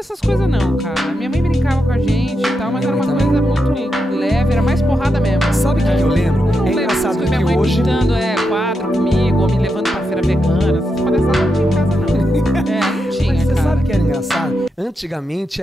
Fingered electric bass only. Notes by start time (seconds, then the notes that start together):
0.23 A1
0.60 C2
1.35 E1
2.09 A1
3.20 A1
3.57 C2
4.31 E1
5.05 A1
6.16 G1
6.53 B1
7.27 D2
8.01 G1
9.12 G1
9.49 B1
10.23 D2
10.60 D2
11.18 D2
11.34 G1
12.09 A1
12.46 C2
13.20 E1
13.93 A1